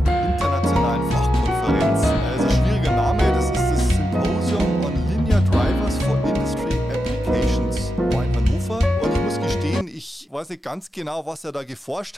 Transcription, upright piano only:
X:1
M:4/4
L:1/8
Q:"Swing" 1/4=171
K:Bbphr
V:1 name="Upright piano"
[Ff]2 [dd']2 [Bb]2 [Aa]2 | [Gg]2 [_F_f] [Ee]4 z | [Ff]2 [Gg]2 [Ff]2 z [Ee]- | [Ee]2 z6 |
[K:Bbm] z2 d3 B2 _c- | _c [Bc] z6 | z2 d3 B2 d |]
V:2 name="Upright piano"
z3 [F,A,B,D]3 z2 | z [_F,A,B,D]3 z [=G,B,CD] z2 | z2 [G,B,CE] z4 [F,A,CE]- | [F,A,CE]2 [F,A,CE] z4 [B,,A,=C^CE]- |
[K:Bbm] [B,,A,C^CE]2 z [A,B,DE]3 z2 | z [G,B,_CE]3 z [F,=A,=B,F] z2 | z3 [A,B,DF]3 z2 |]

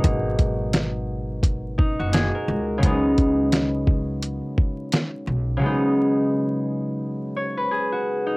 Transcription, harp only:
X:1
M:4/4
L:1/16
Q:"Swing 16ths" 1/4=86
K:C#dor
V:1 name="Harp"
z8 z2 D F G A2 z | z16 | z8 z2 c B G F2 D |]
V:2 name="Harp" clef=bass
[B,,F,G,A,D]8 z8 | [C,F,G,B,D]16 | [C,F,G,B,D]16 |]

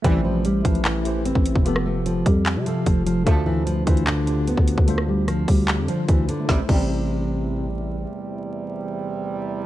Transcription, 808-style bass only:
X:1
M:4/4
L:1/16
Q:1/4=149
K:Am
V:1 name="808-style bass" clef=bass
A,,,6 A,,,6- A,,, A,,,2 F,,,- | F,,,6 F,,3 C,3 F,,,4 | D,,6 D,,6- D,, D,,2 D,,- | D,,6 D,,3 F,, z2 D,,2 z2 |
A,,, z A,,,12- A,,,2 | z16 |]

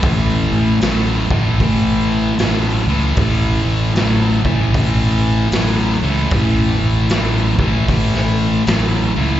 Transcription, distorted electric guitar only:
X:1
M:4/4
L:1/8
Q:"Swing" 1/4=76
K:A
V:1 name="Distorted electric guitar" clef=bass
[A,,E,]2 [A,,F,] [A,,E,] [A,,E,]2 [A,,F,] [A,,E,] | [A,,E,]2 [A,,F,] [A,,E,] [A,,E,]2 [A,,F,] [A,,E,] | [A,,E,]2 [A,,F,] [A,,E,] [A,,E,]2 [A,,F,] [A,,E,] |]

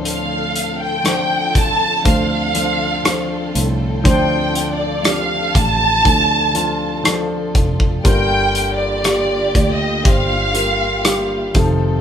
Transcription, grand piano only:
X:1
M:4/4
L:1/8
Q:1/4=60
K:Dphr
V:1 name="Grand piano"
[F,Dc]2 [F,Dc]2 [F,Dc] [F,Dc] [F,Dc]2 | [F,Dc]2 [F,DG]2 [F,DA] [F,DF] [F,DA]2 | [G,FB]2 [G,FG]2 [G,Fc] [G,FB] [G,FG] [F,EA] |]
V:2 name="Grand piano" clef=bass
A,,2 z4 z A,,- | A,,2 z6 | [G,,D,]3 z4 C, |]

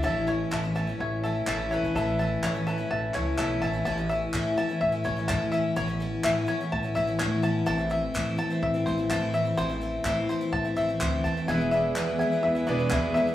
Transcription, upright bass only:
X:1
M:4/4
L:1/16
Q:1/4=126
K:Alyd
V:1 name="Upright bass" clef=bass
A,,,4 A,,,4 A,,,4 A,,,3 A,,, | A,,,4 A,,,4 A,,,2 C,,2 B,,,2 A,,,2 | A,,,4 A,,2 z2 A,,2 A,,,2 A,,4 | A,,,4 A,,2 z2 A,,2 A,,,2 A,,4 |
A,,,4 A,,2 z2 A,,2 A,,,2 A,,4 | A,,,4 A,,2 z2 A,,2 A,,,2 =D,,2 E,,2 | E,,,4 E,,2 z2 E,,2 E,,,2 E,,4 |]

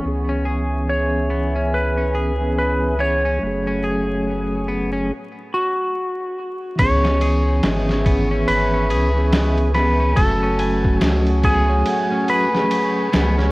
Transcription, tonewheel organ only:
X:1
M:4/4
L:1/16
Q:"Swing 16ths" 1/4=71
K:C#m
V:1 name="Tonewheel organ"
[E,B,CG]8- [E,B,CG]3 [E,B,CG]3 [E,B,CG]2 | [F,A,CG]8 z8 | [E,B,CG]8- [E,B,CG]3 [E,B,CG]3 [E,B,CG]2 | [F,A,CF]8- [F,A,CF]3 [F,A,CG]3 [F,A,CG]2 |]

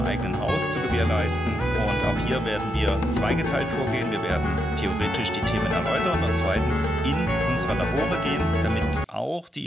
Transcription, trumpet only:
X:1
M:4/4
L:1/8
Q:1/4=212
K:A
V:1 name="Trumpet"
z3 c2 F2 G- | G3 B2 B2 A- | A6 B2 | c c2 z A2 F2 |
F2 G A3 d2 | e e2 z c2 A2 | A2 B c3 B2 | c e3 c B2 c |]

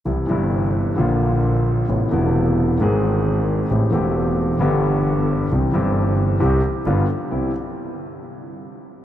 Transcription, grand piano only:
X:1
M:4/4
L:1/8
Q:1/4=133
K:C
V:1 name="Grand piano" clef=bass
[C,,C,E,G,E] [G,,,G,,C,E,G,E]3 [_B,,,_B,,D,F,_B,F]4 | [A,,,A,,C,A,B,E] [E,,,E,,C,A,B,E]3 [_A,,,_A,,_E,_A,C_A]4 | [A,,,A,,E,A,CG] [E,,,E,,E,A,CG]3 [G,,,G,,D,G,B,G]4 | [C,,C,E,G,CG] [G,,,G,,E,G,CG]3 [C,,C,E,G,CG] z [G,,,G,,D,G,B,F] z |
[C,,G,CE] z6 z |]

